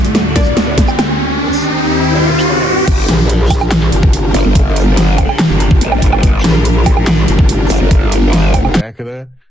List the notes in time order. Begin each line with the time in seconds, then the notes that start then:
Already playing: D2 D3 A3 D4 F#4 D5, riser
0.05 closed hi-hat
0.15 snare, closed hi-hat
0.36 D4 D5, kick, snare, closed hi-hat
0.57 snare, closed hi-hat
0.78 kick, snare, closed hi-hat
0.88 low woodblock
0.99 snare, closed hi-hat, low woodblock
1.20 D#2 D#3 C4 G4
2.88 G1 G3 D4 F4 A#4, kick, closed hi-hat, crash
3.09 A#1, snare, closed hi-hat
3.29 closed hi-hat
3.50 kick, closed hi-hat, low woodblock
3.61 low woodblock
3.71 snare, clap, closed hi-hat
3.92 G1, closed hi-hat
4.03 kick
4.13 closed hi-hat
4.34 G1, closed hi-hat
4.45 G1
4.55 kick, closed hi-hat
4.76 closed hi-hat
4.97 snare, closed hi-hat
5.18 kick, closed hi-hat, low woodblock
5.29 low woodblock
5.39 snare, clap, closed hi-hat
5.50 G1
5.60 closed hi-hat
5.71 kick
5.81 A#1, closed hi-hat
5.92 low woodblock
6.02 G1, kick, closed hi-hat
6.13 low woodblock
6.23 G1, kick, closed hi-hat
6.44 A#1, snare, closed hi-hat
6.65 closed hi-hat
6.86 kick, closed hi-hat, low woodblock
6.97 low woodblock
7.07 snare, clap, closed hi-hat
7.28 G1, closed hi-hat
7.39 kick
7.49 closed hi-hat
7.70 G1, closed hi-hat
7.81 G1
7.91 kick, closed hi-hat
8.12 closed hi-hat
8.33 snare, closed hi-hat
8.54 kick, closed hi-hat, low woodblock
8.65 F1, low woodblock
8.75 snare, clap, closed hi-hat